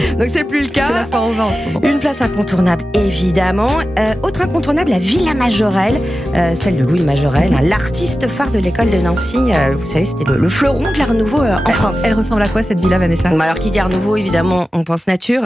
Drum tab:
CC |----------------|----------------|x---------------|x---------------|
TB |----------------|----------------|--x---x---x-----|--x---x---x---x-|
CP |----x-x-----x---|----x-x---------|----x-x---------|----x-------x---|
SD |----------------|--------------oo|--------------oo|----------------|
BD |o---o---o---o---|o---o---o---o---|o---o---o---o---|o-------o-----o-|

CC |----------------|
TB |--x---x---x---x-|
CP |----x-------x---|
SD |----------------|
BD |--------o-------|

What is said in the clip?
Donc c'est plus le cas. C'est la foire au vin en ce moment. Une place incontournable, évidemment. Euh, autre incontournable, la Villa Majorelle, euh, celle de Louis Majorelle, hein, l'artiste phare de l'école de Nancy. Euh, vous savez, c'était le, le fleuron de l'Art Nouveau en France. Elle ressemble à quoi cette villa, Vanessa? Bon, alors, qui dit Art Nouveau, évidemment, on pense nature.